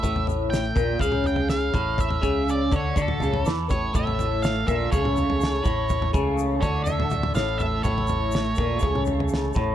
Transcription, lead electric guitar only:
X:1
M:4/4
L:1/8
Q:1/4=123
K:none
V:1 name="Lead electric guitar"
e z g2 f g f2 | e2 d ^c A2 z c | e2 f e ^c4- | ^c z2 c e2 f e |
^c4- c z3 |]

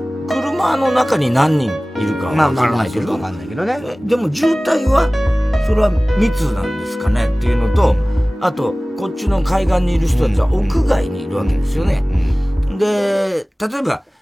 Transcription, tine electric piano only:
X:1
M:4/4
L:1/8
Q:"Swing 16ths" 1/4=109
K:G#m
V:1 name="Tine electric piano"
[F,,A,CDFA]6- [F,,A,CDFA] [F,,A,CDFG]- | [F,,A,CDFG]6- [F,,A,CDFG] z | [G,B,DFB]8 | [G,B,DFB]6- [G,B,DFB] [A,CDFA]- |
[A,CDFA]6- [A,CDFA] [A,CDFGA]- | [A,CDFGA]6- [A,CDFGA] z |]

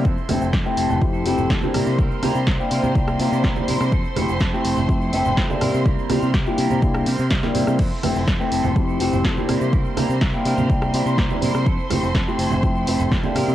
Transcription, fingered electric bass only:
X:1
M:4/4
L:1/16
Q:1/4=124
K:F
V:1 name="Fingered electric bass" clef=bass
F,, z F,,, F,,, F,, z F,,, F,,, F,,2 F,,, F,,, F,, z C, C, | C,, z C, C, C,, z C, C, C,,2 C, C, C,, z C, C, | F,, z F,,, F,,, F,, z F,,, F,,, F,,2 F,,, F,,, F,, z C, C, | C,, z C, C, C,, z C, C, C,,2 C, C, C,, z C, C, |
F,, z F,,, F,,, F,, z F,,, F,,, F,,2 F,,, F,,, F,, z C, C, | C,, z C, C, C,, z C, C, C,,2 C, C, C,, z C, C, | F,, z F,,, F,,, F,, z F,,, F,,, F,,2 F,,, F,,, F,, z C, C, |]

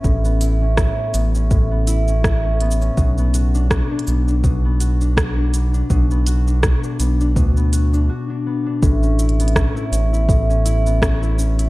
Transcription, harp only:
X:1
M:4/4
L:1/16
Q:"Swing 16ths" 1/4=82
K:A
V:1 name="Harp"
[A,,B,CE] B, E C E C B, C A,, B, E C E C B, C | B,, B, F D F D B, D B,, B, F D F D B, D | B,, B, F D F D B, D B,, B, F D F D B, D | A,, C E B, C E C E A,, C E B, C E C E |]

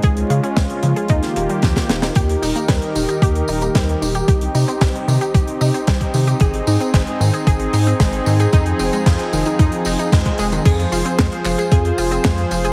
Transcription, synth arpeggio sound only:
X:1
M:4/4
L:1/16
Q:1/4=113
K:Fm
V:1 name="Synth arpeggio sound"
A z F D A, z F, A E z B, G, F, z E, E | G z E B, G, z E, G G z E B, G, z E, G | G z E C G, z E, G G z E C G, z E, G | A z E C A, z E, A A z E C A, z E, A |
E z C A, F, z E, E E z E E A, A, A, E, | A z F C A, z F, A A z F C A, z F, A |]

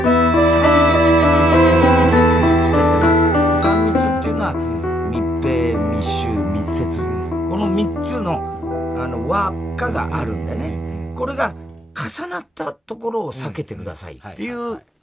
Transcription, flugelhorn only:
X:1
M:7/8
L:1/8
Q:1/4=96
K:Em
V:1 name="Flugelhorn"
e d e d e c B | A G A2 G2 z | z6 z | z6 z |
z6 z | z6 z |]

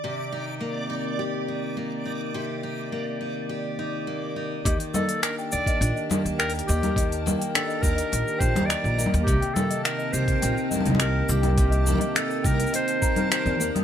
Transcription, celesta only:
X:1
M:4/4
L:1/16
Q:1/4=104
K:Eblyd
V:1 name="Celesta"
z16 | z16 | e z e z2 g z e z e z2 g z e z | e z2 g z e z e z2 g z e z e z |
z g z e z e z2 g z e z e z2 g | z e z e z2 g z e z b E z d z e' |]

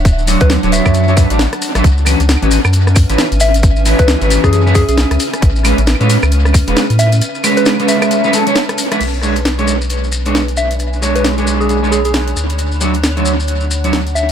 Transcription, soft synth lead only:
X:1
M:4/4
L:1/16
Q:"Swing 16ths" 1/4=134
K:Bdor
V:1 name="Soft synth lead"
z3 B z2 e4 z6 | z12 z2 e z | z3 B z3 G G z G G z4 | z12 z2 e z |
z3 B z2 e4 z6 | z12 z2 e z | z3 B z3 G G z G G z4 | z12 z2 e z |]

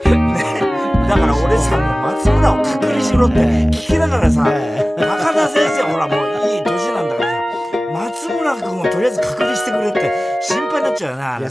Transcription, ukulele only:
X:1
M:4/4
L:1/8
Q:"Swing" 1/4=109
K:Ab
V:1 name="Ukulele"
[EGBd] [EBd] [EGBd]2 [EGBd]2 [EGBd] [EBd] | [EAce] [EAe] [EAce]2 [EAce]2 [EAce]2 | [K:Db] [EAde] [EAe] [EAde] [EAe] [EAde]2 [EAde] [EAe] | [FB=df] [FBf] [FBdf] [FBf] [FBdf]2 [FBdf] [FBf] |
[GBde] [GBe] [GBde] [GBe] [GBde]2 [GBde] [GBe] |]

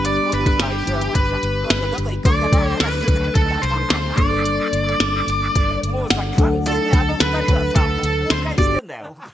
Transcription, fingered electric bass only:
X:1
M:4/4
L:1/8
Q:1/4=109
K:Dmix
V:1 name="Fingered electric bass" clef=bass
G,,, G,,, G,,, G,,, G,,, G,,, G,,, G,,, | D,, D,, D,, D,, D,, C,, D,, G,,,- | G,,, G,,, G,,, G,,, G,,, G,,, G,,, D,,- | D,, D,, D,, D,, D,, D,, D,, G,,, |]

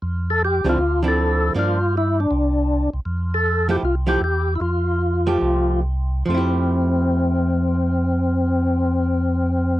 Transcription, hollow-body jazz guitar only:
X:1
M:4/4
L:1/8
Q:"Swing" 1/4=151
K:F
V:1 name="Hollow-body jazz guitar"
z3 [D,F,CE] z [D,F,CE]3 | [F,B,D] z6 z | z3 [F,A,EG] z [F,A,EG] z2 | z3 [F,A,G]3 z2 |
[F,A,EG]8- | [F,A,EG]8 |]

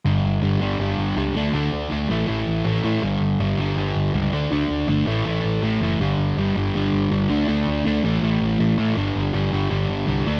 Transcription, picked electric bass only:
X:1
M:4/4
L:1/8
Q:1/4=162
K:Ador
V:1 name="Picked electric bass" clef=bass
G,,, G,,, G,,, G,,, G,,, G,,, ^C,, D,, | D,, D,, D,, A,,, A,,, A,,, A,,, A,, | G,,, G,,, G,,, G,,, G,,, G,,, ^C,, D,, | D,, D,, G,,, A,,, A,,, A,,, A,,, F,,, |
G,,, G,,, G,,, G,,, G,,, G,,, G,,, D,, | D,, D,, D,, A,,, A,,, A,,, A,,, A,, | G,,, G,,, G,,, G,,, G,,, G,,, C,, D,, |]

